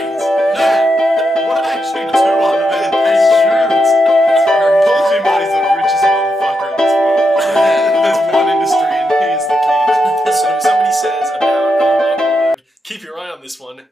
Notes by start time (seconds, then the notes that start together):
Already playing: E4 G4 B4 E5 G5
0.13 E5
0.18 E4 B4 D5 E5 G5
0.38 E4 B4 G5
0.57 E4 G4 B4 E5 G5
0.98 E4 B4 E5 G5
1.17 E4 B4 G5
1.35 E4 G4 B4 E5 G5
1.74 E4 B4 E5 G5
1.94 E4 B4 G5
2.13 E4 G4 C5 D5 E5 G5
2.52 E4 C5 E5 G5
2.72 E4 C5 G5
2.92 E4 G4 C5 E5 G5
3.31 E4 C5 E5 G5
3.51 E4 C5 G5
3.69 E4 G4 C5 E5 G5
4.07 E4 C5 E5 G5
4.27 E4 C5 G5
4.46 G4 B4 D5 G5 B5
4.86 B4 D5 G5 B5
5.05 B4 D5 B5
5.23 G4 B4 D5 G5 B5
5.30 A5
5.37 G5
5.63 B4 D5 G5 B5
5.80 D5 G5 B5
5.85 B4
6.02 G4 B4 D5 G5 B5
6.40 B4 D5 G5 B5
6.59 B4 D5 B5
6.71 E5
6.77 E4 G4 D5 E5 G5 B5
7.17 E4 E5 G5 B5
7.36 E4 E5 B5
7.55 E4 G4 E5 G5 B5
7.94 E4 E5 G5 B5
8.13 E4 E5 B5
8.32 E4 G4 E5 G5 B5
8.70 E4 E5 F#5 G5 B5
8.91 E4 E5 B5
9.09 A4 D5 F#5
9.49 A4 D5 F#5 A5
9.68 D5 F#5
9.87 A4 D5 F#5
10.25 A4 D5 F#5
10.44 D5 F#5
10.64 A4 D5 F#5
11.03 A4 D5 F#5
11.21 D5 F#5
11.40 E4 G4 C5 D5 E5 G5
11.79 E4 C5 E5 G5
11.99 E4 C5 G5
12.18 E4 G4 C5 E5 G5